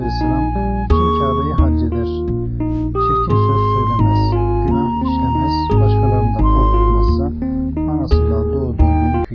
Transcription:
Already playing: upright bass A#1, flute G#5
0.21 tine electric piano D#4
0.55 tine electric piano G3
0.90 upright bass D#2, tine electric piano G#4, flute C#6
1.58 upright bass D#2, tine electric piano D#4
1.92 tine electric piano F4
2.28 upright bass A#1
2.60 tine electric piano D#4
2.95 tine electric piano G4, flute D#6
3.29 upright bass G#1, tine electric piano G#4, flute C6
3.99 upright bass G#1, tine electric piano D#4, flute A#5
4.32 tine electric piano F4, flute G#5
4.68 upright bass D#2, flute A#5
5.01 tine electric piano C4, flute C6
5.08 flute A#5
5.35 tine electric piano D#4
5.70 upright bass G#1, tine electric piano G#4, flute A#5
5.78 flute G#5
6.39 upright bass G#1, tine electric piano D#4
6.43 flute C6
6.74 tine electric piano F4
7.08 upright bass D#2
7.42 tine electric piano C4
7.77 tine electric piano D#4
8.11 upright bass D#2, tine electric piano G#4
8.79 upright bass D#2, tine electric piano D#4, flute G5
9.14 tine electric piano F4

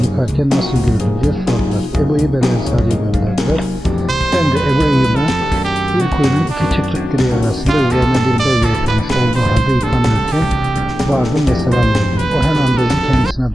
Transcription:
Already playing: slap bass F#2, tine electric piano C3 F3 A#3 D#4 G#4
0.04 closed hi-hat
0.28 slap bass C#2, closed hi-hat
0.40 muted slap bass stroke
0.51 tine electric piano C3 A#3 D#4 F4 F#4, slap bass F#3, snare, closed hi-hat
0.75 slap bass C#2, open hi-hat
0.88 slap bass F#2, kick
0.99 tine electric piano C3 F3 A#3 D#4 G#4, closed hi-hat
1.11 muted slap bass stroke
1.23 slap bass F#2, kick, closed hi-hat
1.35 slap bass F#3
1.47 tine electric piano C3 A#3 D#4 F4 G#4, snare, closed hi-hat
1.59 kick
1.71 open hi-hat
1.93 slap bass F#2, tine electric piano C3 F3 A#3 D#4 G#4, kick, closed hi-hat
2.18 slap bass C#2, closed hi-hat
2.41 tine electric piano C3 F3 A#3 D#4 G#4, slap bass F#3, snare, closed hi-hat
2.65 slap bass C#2, tine electric piano C#5, closed hi-hat
2.78 slap bass F#2, kick
2.88 tine electric piano C3 F3 A#3 D#4 G#4 D#5, closed hi-hat
3.03 muted slap bass stroke
3.14 slap bass F#2, tine electric piano F5, kick, closed hi-hat
3.27 slap bass F#3
3.37 tine electric piano C3 A#3 D#4 F4 A#4 G#5, snare, closed hi-hat
3.50 kick
3.62 open hi-hat
3.84 slap bass F2, tine electric piano B2 E3 A3 D4 G4, kick, closed hi-hat
3.98 closed hi-hat
4.08 slap bass C2, trumpet C5, closed hi-hat
4.21 muted slap bass stroke, kick, closed hi-hat
4.32 slap bass F2, snare, closed hi-hat
4.55 trumpet B4, closed hi-hat
4.69 slap bass C2, closed hi-hat
4.80 slap bass C2, kick, closed hi-hat
4.92 tine electric piano B2 E3 A3 D4 E4, closed hi-hat
5.04 closed hi-hat
5.16 trumpet A4, closed hi-hat
5.28 slap bass F2, snare, closed hi-hat
5.39 tine electric piano B2 E3 A3 D4 G4
5.52 slap bass F#2, tine electric piano D#3 A3 C4 D4 F#4, kick, open hi-hat
5.64 trumpet G4, closed hi-hat
5.76 closed hi-hat
5.88 closed hi-hat
5.99 slap bass C3, tine electric piano D#3 A3 C4 D4 F#4, trumpet F#4, closed hi-hat
6.12 kick, closed hi-hat
6.24 slap bass F#2, snare, closed hi-hat
6.36 closed hi-hat
6.47 trumpet D4, open hi-hat
6.59 slap bass F#2, tine electric piano D#3 A3 C4 D4 F#4
6.71 slap bass F#2, kick, closed hi-hat
6.84 closed hi-hat
6.94 slap bass F#2, tine electric piano D#3 A3 C4 D4 F#4, closed hi-hat
7.18 slap bass C2, snare, closed hi-hat
7.31 tine electric piano D#3 A3 C4 D4 F#4, closed hi-hat
7.42 open hi-hat
7.56 muted slap bass stroke
7.66 slap bass G2, tine electric piano B2 E3 A3 D4 G4, trumpet F4, kick, closed hi-hat
7.79 closed hi-hat
7.90 slap bass D2, trumpet A4, closed hi-hat
8.02 muted slap bass stroke, kick, closed hi-hat
8.14 slap bass G2, snare, closed hi-hat
8.38 trumpet D5, closed hi-hat
8.51 slap bass D2, snare, closed hi-hat
8.62 slap bass D2, trumpet A4, kick, closed hi-hat
8.73 tine electric piano B2 E3 A3 D4 E4, closed hi-hat
8.86 trumpet B4, closed hi-hat
8.98 closed hi-hat
9.09 slap bass G2, trumpet B4, snare, closed hi-hat
9.21 tine electric piano B2 E3 A3 D4 F4
9.33 trumpet C5, open hi-hat
9.45 slap bass D2, tine electric piano B2 E3 A3 D4 F4, closed hi-hat
9.57 slap bass C2, kick, closed hi-hat
9.69 closed hi-hat
9.81 slap bass A2, tine electric piano B2 E3 A3 D4 G4, trumpet A4, closed hi-hat
9.93 muted slap bass stroke, kick, closed hi-hat
10.04 slap bass C2, snare, closed hi-hat
10.16 closed hi-hat
10.28 open hi-hat
10.32 trumpet G4
10.39 slap bass C2, tine electric piano B2 E3 A3 D4 A4
10.51 slap bass C2, kick, closed hi-hat
10.64 closed hi-hat
10.74 slap bass C2, tine electric piano B2 E3 A3 D4 A4, closed hi-hat
10.88 snare
10.99 slap bass B1, snare, closed hi-hat
11.10 tine electric piano B2 E3 A3 D4 A4, closed hi-hat
11.24 snare
11.36 muted slap bass stroke, snare
11.46 slap bass F2, tine electric piano B2 E3 A3 D4 G4, kick, closed hi-hat
11.59 closed hi-hat
11.71 slap bass C2, trumpet C5, closed hi-hat
11.83 muted slap bass stroke, kick, closed hi-hat
11.94 slap bass F2, snare, closed hi-hat
12.17 trumpet B4, closed hi-hat
12.30 slap bass C2, closed hi-hat
12.42 slap bass C2, kick, closed hi-hat
12.54 tine electric piano B2 E3 A3 D4 G4, snare, closed hi-hat
12.67 closed hi-hat
12.77 trumpet A4, closed hi-hat
12.90 slap bass F2, snare, closed hi-hat
13.02 tine electric piano B2 E3 A3 D4 A4
13.12 slap bass F#2, tine electric piano D3 F#3 A3 C4 D#4, kick, open hi-hat
13.26 trumpet C5, snare, closed hi-hat

